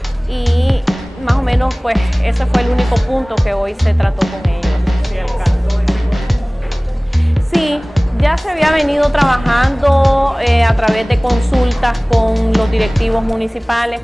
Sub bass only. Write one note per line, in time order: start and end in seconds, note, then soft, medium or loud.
0.00 0.43 D#1 medium
0.46 0.67 D#2 loud
1.29 1.50 A#1 loud
1.53 1.69 A#1 loud
1.95 2.11 A#1 medium
2.13 2.93 A#1 loud
3.38 3.58 D#1 loud
3.80 4.00 D#2 loud
4.63 4.84 A#1 medium
4.87 5.03 A#1 loud
5.05 5.42 D#1 loud
5.46 6.13 A#1 loud
6.12 7.10 D#1 medium
7.13 7.34 D#2 loud
7.97 8.17 A#1 medium
8.20 8.36 A#1 loud
9.03 9.82 D#1 loud
9.86 10.02 D#2 medium
10.05 10.25 D#1 loud
10.46 10.67 D#2 loud
11.30 11.50 A#1 loud
11.53 11.69 A#1 loud
11.71 12.08 D#1 loud
12.13 12.79 A#1 loud
12.77 13.33 D#1 medium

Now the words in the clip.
y más o menos pues ese fue el único punto que hoy se trató con ellos. Sí, ya se había venido trabajando eh, a través de consultas con los directivos municipales,